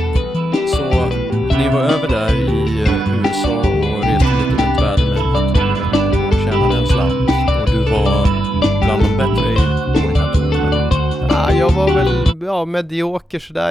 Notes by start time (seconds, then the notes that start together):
Already playing: E2 B2 E3 G3 D4 F#4 A4
0.15 B1 E2 B4, kick, closed hi-hat
0.34 E3 E4, closed hi-hat
0.53 D4 G4, snare, closed hi-hat
0.73 E3 F#4 D5, kick, closed hi-hat
0.91 E2 G2 G4, kick, closed hi-hat
1.03 B1
1.11 A2 B4, closed hi-hat
1.30 A2 B2 G4, closed hi-hat
1.41 B1
1.50 C2 C3 E3 B3 E4 G4 E5, kick, closed hi-hat
1.70 C3 G4, closed hi-hat
1.89 E4 D5, snare, closed hi-hat
2.08 E3 D4 C5, kick, closed hi-hat
2.17 E4
2.28 C2 C3 B4, kick, closed hi-hat
2.47 D2 B2 G4, closed hi-hat
2.66 A2 A4, closed hi-hat
2.85 G1 G2 D3 B3 D4 F#4 B4, kick, closed hi-hat
3.06 G2 F#4, closed hi-hat
3.24 D4 G4, snare, closed hi-hat
3.44 D3 F#4 D5, kick, snare, closed hi-hat
3.63 G1 G4, kick, closed hi-hat
3.73 D2
3.83 D4 B4, closed hi-hat
4.01 B1 D2 G4, closed hi-hat
4.11 D2
4.20 C2 C3 E3 B3 D4 B4, kick, crash
4.25 E4
4.40 closed hi-hat
4.49 B1
4.58 C2 D4 G4, snare, closed hi-hat
4.78 C2 E3 D5, kick, closed hi-hat
4.97 C2 B4, kick, closed hi-hat
5.16 E4 A4, closed hi-hat
5.25 C2
5.35 G2 D5, closed hi-hat
5.54 G1 G2 D3 B3 D4 E4 B4, kick, closed hi-hat
5.75 snare, closed hi-hat
5.83 E1
5.92 G1 D4 D5, snare, closed hi-hat
6.12 G1 D3 G4, kick, closed hi-hat
6.32 G1 A4, kick, closed hi-hat
6.52 E4 G4, closed hi-hat
6.61 B1
6.70 D2 B4, closed hi-hat
6.90 C2 C3 D4 B4, kick, closed hi-hat
7.01 E4
7.09 closed hi-hat
7.20 B1
7.28 C2 B3 G4, snare, closed hi-hat
7.38 D4
7.48 C2 E3 D5, kick, closed hi-hat
7.67 C2 B4, kick, closed hi-hat
7.86 D4 A4, closed hi-hat
7.95 C2 E4
8.04 G2 D5, closed hi-hat
8.23 G1 G2 E4 B4, kick, closed hi-hat
8.44 closed hi-hat
8.54 E1
8.62 G1 D4 D5, snare, closed hi-hat
8.82 G1 D3 G4, kick, closed hi-hat
9.00 G1 A4, kick, snare
9.19 E4 G4, mid tom
9.31 A1
9.38 D2 B4, floor tom
9.56 D2 F#4 C5, kick, closed hi-hat, splash
9.77 closed hi-hat
9.87 C2
9.95 D2 C4 A4, snare, closed hi-hat
10.15 D2 D3 D5, kick, closed hi-hat
10.34 D2 B4, kick, closed hi-hat
10.52 F#4 A4, closed hi-hat
10.62 D2
10.72 A2 D5, closed hi-hat
10.91 D2 F#4 C5, kick, closed hi-hat
11.11 snare, closed hi-hat
11.21 C2
11.30 D2 C4 D5, snare, closed hi-hat
11.48 D2 D3 G4, kick, closed hi-hat
11.69 D2 A4, kick, closed hi-hat
11.87 F#4 G4, closed hi-hat
11.98 B1
12.07 A2 B4, closed hi-hat
12.26 A1 A2 E4 B4, kick, closed hi-hat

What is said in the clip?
Så ni var över där i eh, USA och reste lite runt världen med den här touren och, och tjänade en slant. Och du var bland de bättre på den här touren eller? Ja, jag var väl ja, medioker sådär.